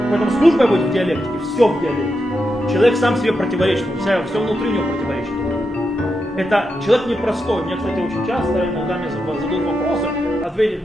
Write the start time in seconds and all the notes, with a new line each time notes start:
Already playing: B2 G#3 B3 E4 B4 G#5
0.17 C#4, frame drum
0.29 C#4
0.41 B3, frame drum
0.66 B2 F#3 D4
0.90 E3, frame drum
1.15 B2 E4 F#4 B5, frame drum
1.40 D4
1.51 B2
1.64 C#4
1.88 F#2 D4
2.12 B3
2.25 G#2
2.37 A3 C#4
2.62 G#2 B3 D4
2.86 D4
2.99 G#2
3.11 B3
3.34 D3 D4, frame drum
3.57 G2 A#3 G4 A#5, frame drum
3.83 F4
3.94 G3
4.30 D3 D4 E4
4.54 C4 D4
4.66 E2
4.79 E4, frame drum
5.02 E2 A#3
5.27 D4
5.39 E2
5.51 E4
5.74 A#2 D4, frame drum
5.98 F#2 F#4 C#5 A5, frame drum
6.22 C#4
6.34 F#3
6.70 C#3 C#4
7.06 E2
7.18 B3, frame drum
7.42 E2 C#4
7.66 C#4
7.78 E2
7.89 A3
8.13 A2 C#4, frame drum
8.37 D2 F3 A3 F4 D5, frame drum
8.62 F4, frame drum
8.74 D3
8.85 B3
9.08 A2 A3 E4, frame drum
9.32 C#4 D4
9.47 C#2 E4
9.57 D4 E4, frame drum
9.83 C#2
10.07 D4, frame drum
10.20 C#2
10.31 E4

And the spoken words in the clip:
Поэтому служба его в диалектике, все в диалектике. Человек сам себе противоречит, он вся, все внутри у него противоречит друг другу. Это человек непростой. Мне, кстати, очень часто иногда мне задают вопросы, ответить